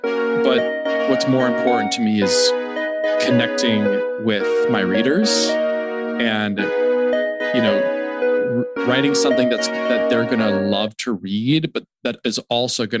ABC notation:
X:1
M:4/4
L:1/16
Q:1/4=110
K:G#m
V:1 name="Soft synth lead"
A4 d2 d4 d2 f3 z | B4 d2 d2 c4 B3 z | A4 c4 d6 z2 | B4 d2 d2 c4 B3 z |
A4 d2 d2 d4 c3 z |]
V:2 name="Analog polysynth"
[A,CFA]4- [A,CFA] z [A,CFA] [A,CFA]6 z3 | [B,DGB]4- [B,DGB] z [B,DGB] [B,DGB]6 z3 | [A,DFA]4- [A,DFA] z [A,DFA] [A,DFA]6 z3 | [B,DGB]4- [B,DGB] z [B,DGB] [B,DGB]6 z3 |
[A,CFA]4- [A,CFA] z [A,CFA] [A,CFA]6 z3 |]